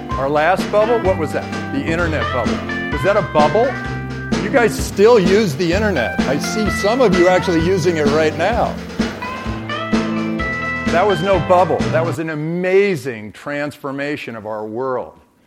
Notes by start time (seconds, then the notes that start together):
Already playing: B3 F4 G5
0.09 C2 C3 C6, kick, snare
0.35 snare
0.57 E3 G3 C4 E4, snare, hi-hat pedal
0.82 C4 E4, snare
1.05 G2 G4, kick, snare
1.29 snare
1.41 snare
1.50 E3 G3 C4 E4 G4, snare, hi-hat pedal
1.76 mid tom
1.87 floor tom
1.98 F1 F2, kick, snare, crash
2.22 E5, snare
2.44 F3 A3 C4 F4, kick, snare, hi-hat pedal
2.67 C4 F4 D5, snare
2.92 C2 A2 C5, kick, snare
3.04 snare
3.15 snare
3.38 B2 C5, kick, snare, hi-hat pedal
3.62 G4, snare
3.74 snare
3.84 C2 C3, kick, snare
4.09 snare
4.32 E3 G3 C4 E4, kick, snare, hi-hat pedal
4.55 C4 E4, snare
4.78 G1 A2, kick, snare
4.90 snare
5.02 snare
5.14 snare
5.25 G2, kick, snare, hi-hat pedal
5.49 snare
5.60 snare
5.72 F2, kick, snare
5.96 G5, snare
6.18 D2 F3 A3 C4 F4, kick, snare, hi-hat pedal
6.42 F5, snare
6.65 E2 E5, kick, snare
6.77 snare
6.89 snare
7.12 F2 E5, kick, snare, hi-hat pedal
7.36 B4, snare
7.47 snare
7.58 G2, kick, snare
7.82 snare
8.05 D3 G3 B3 G4, kick, snare, hi-hat pedal
8.29 snare
8.52 D2 F2, kick, snare
8.64 snare
8.76 snare
8.88 snare
8.99 G2, kick, snare, hi-hat pedal
9.22 C5, snare
9.35 snare
9.45 A2, kick, snare
9.69 E5, snare
9.92 E3 A3 C4 E4 A4 C5 E5, kick, snare, hi-hat pedal
10.16 D5, snare
10.39 E2 B2 E5, kick, snare
10.51 snare
10.62 E5, snare
10.75 snare
10.85 A2, kick, snare, hi-hat pedal
11.10 G5, snare
11.22 snare
11.33 G2 A4 C5 E5, kick, snare
11.55 B4, snare
11.59 G4 D5
11.79 B2 D3 G3 B3 G4, kick, snare, hi-hat pedal
12.03 snare